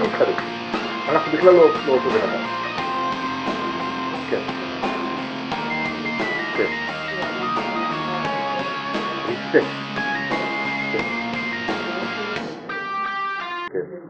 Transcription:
<<
  \new Staff \with { instrumentName = "Lead electric guitar" } { \time 4/4 \key bes \dorian \tempo 4 = 88 r4 f''16 c''16 ees''16 f''16 c''16 ees''16 f''16 c''16 ees''16 f''16 c''16 ees''16 | c''2 r2 | r16 c'''16 r16 c'''16 b''16 bes''16 c'''16 bes''16 f''16 bes''16 f''16 ees''16 f''16 ees''16 des''8~ | des''4. r4 aes''16 bes''16 c'''4~ |
c'''8 c'''16 bes''16 f''4 r8 <g' g''>8 <g' g''>8 <f' f''>8 | }
  \new Staff \with { instrumentName = "Clean electric guitar" } { \clef bass \time 4/4 \key bes \dorian <bes, f bes>8 <bes, f>8 <bes, f>8 <bes, f>8 <bes, f>8 <bes, f>8 <bes, f bes>8 <bes, f>8 | <f c' f'>8 <f c'>8 <f c'>8 <f c'>8 <f c'>8 <f c'>8 <f c' f'>8 <f c'>8 | <ees g bes>8 <ees g>8 <ees g>8 <ees g>8 <ees g>8 <ees g>8 <ees g bes>8 <ees g>8 | <des aes des'>8 <des aes>8 <des aes>8 <des aes>8 <des aes>8 <des aes>8 <des aes des'>8 <des aes>8 |
<bes, f bes>8 <bes, f>8 <bes, f>8 <bes, f>8 r2 | }
  \new Staff \with { instrumentName = "Distorted electric guitar" } { \clef bass \time 4/4 \key bes \dorian <bes, f bes>8 <bes, f bes>8 <bes, f bes>8 <bes, f bes>8 <bes, f bes>8 <bes, f bes>8 <bes, f bes>8 <bes, f bes>8 | <f, c f>8 <f, c f>8 <f, c f>8 <f, c f>8 <f, c f>8 <f, c f>8 <f, c f>8 <f, c f>8 | <ees bes ees'>8 <ees bes ees'>8 <ees bes ees'>8 <ees bes ees'>8 <ees bes ees'>8 <ees bes ees'>8 <ees bes ees'>8 <ees bes ees'>8 | <des aes des'>8 <des aes des'>8 <des aes des'>8 <des aes des'>8 <des aes des'>8 <des aes des'>8 <des aes des'>8 <des aes des'>8 |
<bes, f bes>8 <bes, f bes>8 <bes, f bes>8 <bes, f bes>8 r2 | }
  \new Staff \with { instrumentName = "Picked electric bass" } { \clef bass \time 4/4 \key bes \dorian bes,,8. g,,8 r16 bes,,8 bes,,8 r16 g,,8 r16 bes,,8 | f,,8 r16 f,,8. f,,8 f,,8 r16 f,,8 r16 des,8 | ees,8. c,8 r16 ees,8 ees,8 r16 c,8 r16 ees,8 | des,8 r16 des,8. des,8 des,8 r16 des,8 r16 des8 |
bes,,8. g,,8 r16 bes,,8 r2 | }
  \new DrumStaff \with { instrumentName = "Drums" } \drummode { \time 4/4 <hho bd>8 <hho bd>8 <hho sn>8 hho8 hho8 <hho bd>8 <hho sn>8 hho8 | <hho bd>8 <hho bd>8 <hho sn>8 hho8 hho8 <hho bd>8 <hho sn>8 hho8 | <hho bd>8 <hho bd>8 <hho sn>8 hho8 hho8 <hho bd>8 <hho sn>8 hho8 | <hho bd>8 <hho bd>8 <hho sn>8 hho8 hho8 <hho bd>8 <hho sn>8 hho8 |
<hho bd>8 <hho bd>8 <hho sn>8 hho8 <cymc bd>4 r4 | }
>>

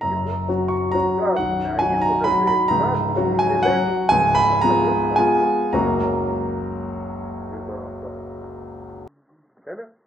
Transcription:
<<
  \new Staff \with { instrumentName = "Grand piano" } { \time 3/4 \key fis \major \tempo 4 = 123 ais''4. cis'''8 ais''4 | fis''4 gis''8 ais''8 b''8 b''8 | ais''4. gis''8 fis''4 | gis''8 b''8 ais''4 gis''4 |
<fis,, cis, fis ais cis' fis' ais''>2.~ | <fis,, cis, fis ais cis' fis' ais''>2. | }
  \new Staff \with { instrumentName = "Grand piano" } { \time 3/4 \key fis \major <fis,, fis,>4 <fis cis' fis'>4 <fis cis' fis'>4 | <b,,, b,,>4 <fis dis' fis'>4 <fis dis' fis'>4 | <cis,, cis,>4 <fis cis' fis'>4 <fis cis' fis'>4 | <cis,, cis,>4 <gis b eis'>4 <gis b eis'>4 |
r2. | r2. | }
>>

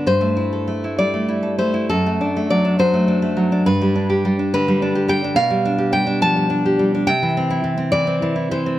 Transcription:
\new Staff \with { instrumentName = "Nylon-string guitar" } { \time 6/8 \key g \major \tempo 4. = 69 << { c''4. d''4 c''8 | a'4 d''8 c''4. | b'4. b'4 g''8 | \key c \major f''4 g''8 a''4. |
g''4. d''4 c''8 | } \\ { g,16 a16 e'16 a'16 a16 e'16 g16 a16 e'16 a'16 a16 e'16 | fis,16 a16 d'16 a16 fis16 d'16 fis16 a16 d'16 a16 fis16 d'16 | g,16 g16 d'16 g'16 g16 d'16 d16 g16 d'16 g'16 g16 d'16 | b,16 g16 d'16 g'16 g16 d'16 f16 g16 d'16 g'16 g16 d'16 |
c16 e16 c'16 e'16 e16 c'16 e16 c'16 e16 e'16 e16 c'16 | } >> }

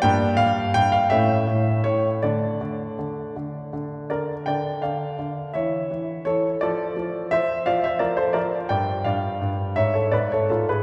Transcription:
<<
  \new Staff \with { instrumentName = "Grand piano" } { \time 6/8 \key d \minor \tempo 4. = 56 g''8 f''8 g''16 f''16 e''4 cis''8 | d''2~ d''8 <bes' d''>8 | <d'' g''>8 <d'' f''>4 <cis'' e''>4 <a' cis''>8 | <a' d''>4 <c'' e''>8 <d'' f''>16 <c'' e''>16 <bes' d''>16 <a' c''>16 <bes' d''>8 |
<d'' g''>8 <d'' f''>4 <cis'' e''>16 <a' cis''>16 <b' d''>16 <a' cis''>16 <eis' a'>16 <gis' b'>16 | }
  \new Staff \with { instrumentName = "Grand piano" } { \clef bass \time 6/8 \key d \minor << { <bes d'>4. <a cis'>4. | <a d'>2. | r2. | r2. |
r2. | } \\ { g,8 g,8 g,8 a,8 a,8 a,8 | d8 d8 d8 d8 d8 d8 | d8 d8 d8 e8 e8 e8 | f8 f8 f8 f8 f8 f8 |
g,8 g,8 g,8 gis,8 gis,8 gis,8 | } >> }
>>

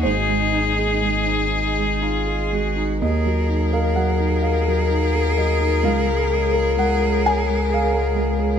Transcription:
<<
  \new Staff \with { instrumentName = "Ambient pad" } { \time 6/8 \key ees \dorian \tempo 4. = 42 << { <aes ees''>2. | <ges ees''>2. | <aes des''>2. | } \\ { aes'2. | bes'2.~ | bes'2. | } >> }
  \new Staff \with { instrumentName = "Violin" } { \time 6/8 \key ees \dorian aes'2. | bes'2.~ | bes'2. | }
  \new Staff \with { instrumentName = "Cello" } { \time 6/8 \key ees \dorian ees'4. ees'8 f'8 ges'8 | aes'2.~ | aes'2. | }
  \new Staff \with { instrumentName = "Felt piano" } { \time 6/8 \key ees \dorian << { c''2~ c''8 r8 | ees''8. f''16 ges''8 f''4 ees''8 | f''4 ges''8 aes''8 f''4 | } \\ { aes,16 aes16 ees'16 aes'16 aes16 ees'8 aes16 ees'16 aes'16 aes16 ees'16 | ees,16 ges16 ees'16 bes'16 ges16 ees'8 ges16 ees'16 bes'16 ges16 ees'16 | des,16 aes16 aes'16 bes'16 aes16 aes'8 aes16 aes'16 bes'16 aes16 aes'16 | } >> }
  \new Staff \with { instrumentName = "Sub bass" } { \clef bass \time 6/8 \key ees \dorian aes,,2. | ees,2. | des,2. | }
>>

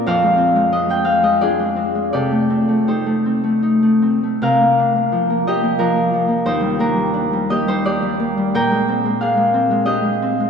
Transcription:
<<
  \new Staff \with { instrumentName = "Harp" } { \time 3/4 \key c \minor \tempo 4 = 87 << { f''4 ees''16 g''16 f''16 ees''16 d''4 | d''4 c''2 | f''4. ees''8 bes'4 | c''8 bes'4 ees''16 c''16 d''4 |
g''4 f''4 ees''4 | } \\ { <f' c'' d''>2 <f' aes'>4 | <g' a'>4 <g' a'>2 | bes'4. g'8 d'4 | ees'8 d'4 g'16 ees'16 g'4 |
bes'4 aes'4 g'4 | } >> }
  \new Staff \with { instrumentName = "Harp" } { \time 3/4 \key c \minor <f, c' d'>16 aes16 c'16 aes16 d'16 aes16 c'16 aes16 d'16 aes16 c'16 aes16 | c16 a16 c'16 a16 ees'16 a16 c'16 a16 ees'16 a16 c'16 a16 | c16 bes16 d'16 bes16 f16 bes16 f16 bes16 f16 bes16 f16 bes16 | ees,16 g16 bes16 g16 d'16 g16 bes16 g16 d'16 g16 bes16 g16 |
bes,16 aes16 c'16 aes16 d'16 aes16 c'16 aes16 d'16 aes16 c'16 aes16 | }
>>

